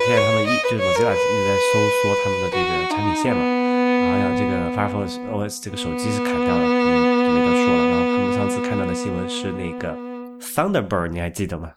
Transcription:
Already playing: B4
0.17 C#5
0.47 D#5
0.64 B4
0.79 C#5
0.96 A#4
1.13 B4
2.54 F#4
2.91 D#4
3.29 B3
5.72 B3

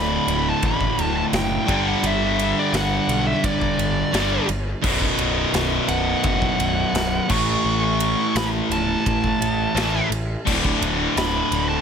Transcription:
Already playing: D1 D2 A2 D3 B5
0.27 D1, ride
0.50 A5
0.63 A1 B5, kick, ride
0.81 kick
0.98 D1, ride
1.17 A5
1.32 F#1 G5, snare, ride
1.67 G1 G2 D3 G3, kick, ride
1.88 F#5
2.03 G1 E5, ride
2.39 ride
2.59 D5
2.73 G1 F#5, snare, ride
3.07 B1, ride
3.27 E5
3.44 G1 D5, kick, ride
3.61 kick
3.77 G1, ride
4.12 G1 G2 D3 G3, snare, ride
4.48 G1, ride
4.82 B0 B1 F#2 B2, kick, crash
5.01 kick
5.19 B0, ride
5.53 B0, snare, ride
5.88 B0 F#5, ride
6.24 F#1, kick, ride
6.42 kick
6.58 B0, ride
6.93 B0, snare, ride
7.29 A1 A2 E3 A3 C#6, kick, crash
7.64 A1
7.84 C#6
8.00 ride
8.35 A1 B5, snare, ride
8.70 C#1 A5, ride
9.06 A1, kick, ride
9.24 kick
9.40 A1, ride
9.74 A1 A2 E3 A3, snare, ride
10.10 A1, ride
10.45 D1 D2 A2 D3, kick, crash
10.65 kick
10.81 D1, ride
11.16 D1 B5, snare, ride
11.51 D1, ride
11.69 A5

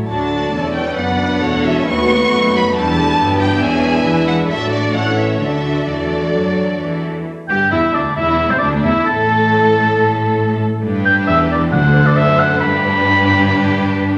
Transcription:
0.08 D2 F#3 D4 F#4 A4 D5 A5
0.32 F#4
0.54 E1 E2 C#4 E4 A4
0.76 B4 G5
0.96 F#1 F#2 F#3 B3 D4 D5 F#5
1.20 D4
1.42 E1 E2 A3 F#4 A4 C#5
1.65 C#4 E5
1.88 D#2 A3 B3 F#4 B4 C#6
2.33 F#1 F#2 A3 D#4
2.56 F#3 B5
2.75 E1 E2 G3 D4 E4 G4 B4 A5
2.98 A3
3.19 G1 G2 F#3 B3 E4 G4
3.41 D4 G5
3.62 E1 E2 E3 C#4 D4 E4 G#4 E5 G#5
3.85 B3
4.05 E2 E3 G#3 B4
4.27 F#5
4.48 A1 A2 F#3 A3 D4 F#4 A4 D5 E5
4.72 D5
4.93 A1 A2 E3 A3 C#4 E4 A4 C#5 F#5
5.18 E5
5.38 D2 D3 F#3 A3 D4 F#4 A4 D5 E5
5.87 E2 E3 F#3 D4 D5
6.34 F#2 F#3
6.80 E2 E3
7.48 G1 G2 G4 G5
7.71 E1 E2 E4 E5
7.94 D2 D4 D5
8.16 E1 E2 E4 E5
8.49 C2 C4 C5
8.58 D2 D4 D5
8.83 E1 E2 E4 E5
9.06 A1 A2 A4 A5
10.83 G1 G2 D4 G4 B4
11.05 G5
11.27 E1 E2 E5
11.51 D5
11.72 D2 D3 D4 A4 C5 F#5
12.06 D5
12.16 F#1 F#2 E5
12.39 F#5
12.60 G1 G2 D4 G4 B4 B5

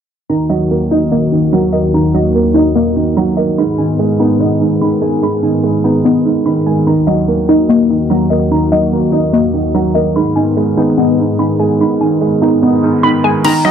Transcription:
0.29 D#2 D#3 A#3 F#4 A#5
0.50 F#3 D#5
0.71 A#3
0.91 D#4
1.12 A#3 D#5
1.32 D#3
1.52 F#3 A#5
1.73 A#3 D#5
1.94 D#3 A#5
2.14 F#3 D#5
2.35 A#3
2.54 D#4
2.76 A#3 D#5
2.96 D#3
3.17 F#3 A#5
3.37 A#3 D#5
3.58 G#2 D#3 B3 G#4 B5
3.78 D#3 G#5
3.99 G#3
4.20 B3 D#4
4.40 B3 D#4
4.61 G#2
4.81 D#3 B5
5.02 G#3 G#5
5.22 G#2 B5
5.43 D#3 G#5
5.64 G#3
5.84 B3 D#4
6.04 B3 D#4
6.25 G#2
6.46 D#3 B5
6.66 G#3 G#5
6.87 D#2 D#3 A#3 F#4 A#5
7.07 F#3 D#5
7.28 A#3
7.49 D#4
7.69 A#3 D#5
7.90 D#3
8.10 F#3 A#5
8.30 A#3 D#5
8.51 D#3 A#5
8.72 F#3 D#5
8.92 A#3
9.12 D#4
9.33 A#3 D#5
9.54 D#3
9.74 F#3 A#5
9.95 A#3 D#5
10.16 G#2 B3 G#4 B5
10.36 D#3 G#5
10.57 G#3
10.77 B3 D#4
10.98 B3 D#4
11.19 G#2
11.39 D#3 B5
11.59 G#3 G#5
11.80 G#2 B5
12.01 D#3 G#5
12.21 G#3
12.42 B3 D#4
12.62 B3 D#4
12.83 G#2
13.03 D#3 B5
13.24 G#3 G#5
13.45 D#3 A#5, closed hi-hat, crash
13.65 F#3 D#5

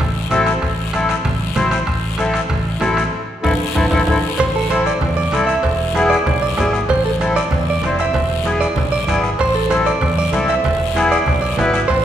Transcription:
0.00 A1, bombo low, bombo rim, low conga, high timbale, long guiro
0.30 A1 C4 E4 A4, bombo rim, high conga, low conga, high timbale, low timbale, short guiro
0.46 bombo rim, high timbale, short guiro
0.62 A1, bombo low, bombo rim, high timbale, long guiro
0.93 C4 E4 A4, bombo rim, high conga, high timbale, short guiro
1.09 bombo rim, high timbale, short guiro
1.25 A1, bombo low, bombo rim, low conga, high timbale, long guiro
1.41 high conga
1.55 A1 C4 E4 C5, bombo rim, high conga, low conga, high timbale, low timbale, short guiro
1.71 bombo rim, high timbale, short guiro
1.87 A1, bombo low, bombo rim, high timbale, long guiro
2.18 C4 E4 A4, bombo rim, high conga, high timbale, short guiro
2.34 bombo rim, high timbale, short guiro
2.50 A1, bombo low, bombo rim, low conga, high timbale, long guiro
2.80 A1 C4 E4 A4, bombo rim, high conga, high timbale, low timbale, short guiro
2.97 bombo rim, high timbale, short guiro
3.42 A1 C4 E4 A4, bombo low, high conga, high timbale, long guiro
3.75 A1 C4 E4 A4, bombo low, high conga, high timbale, long guiro
3.91 A1 C4 E4 A4, bombo low, high conga, high timbale, long guiro
4.07 A1 C4 E4 A4, bombo low, high conga, high timbale, long guiro
4.38 A1 C5, bombo low, bombo rim, cowbell, low conga, long guiro
4.56 A4
4.70 C4 E4 A4 C5, bombo rim, cowbell, high conga, short guiro
4.86 D5, bombo rim, short guiro
5.01 E2, bombo low, bombo rim, cowbell, low conga, long guiro
5.17 D5, high conga
5.32 C2 C4 E4 A4, bombo rim, cowbell, high conga, short guiro
5.47 E5, bombo rim, short guiro
5.63 E1, bombo low, bombo rim, cowbell, long guiro
5.94 B3 E4 G#4, bombo rim, cowbell, high conga, short guiro
6.10 D5, bombo rim, short guiro
6.26 B1, bombo low, bombo rim, cowbell, low conga, long guiro
6.42 D5
6.57 G#1 B3 E4 G#4, bombo low, bombo rim, cowbell, high conga, low timbale, short guiro
6.73 bombo rim, short guiro
6.89 A1 C5, bombo low, bombo rim, cowbell, low conga, long guiro
7.05 A4
7.20 C4 E4 A4 C5, bombo rim, cowbell, high conga, short guiro
7.36 D5, bombo rim, short guiro
7.51 E2, bombo low, bombo rim, cowbell, low conga, long guiro
7.70 D5
7.82 F1 C4 E4 C5, bombo rim, cowbell, high conga, low conga, short guiro
7.99 E5, bombo rim, short guiro
8.13 E1, bombo low, bombo rim, cowbell, low conga, long guiro
8.44 B3 E4 G#4, bombo rim, cowbell, high conga, short guiro
8.61 D5, bombo rim, short guiro
8.76 B1, bombo low, bombo rim, cowbell, low conga, long guiro
8.92 D5
9.07 G#1 B3 E4 G#4, bombo low, bombo rim, cowbell, high conga, short guiro
9.24 bombo rim, short guiro
9.39 A1 C5, bombo low, bombo rim, cowbell, long guiro
9.55 A4
9.69 C4 E4 A4 C5, bombo rim, cowbell, high conga, short guiro
9.86 D5, bombo rim, short guiro
10.01 E2, bombo low, bombo rim, cowbell, low conga, long guiro
10.17 D5, high conga
10.32 C2 C4 E4 A4, bombo rim, cowbell, high conga, short guiro
10.48 E5, bombo rim, short guiro
10.64 E1, bombo low, bombo rim, cowbell, low conga, long guiro
10.95 B3 E4 G#4, bombo rim, cowbell, high conga, short guiro
11.12 D5, bombo rim, short guiro
11.26 B1, bombo low, bombo rim, cowbell, low conga, long guiro
11.42 D5
11.57 G#1 B3 E4 B4, bombo rim, cowbell, high conga, low conga, low timbale, short guiro
11.74 bombo rim, short guiro
11.88 A1 C5, bombo low, bombo rim, cowbell, long guiro

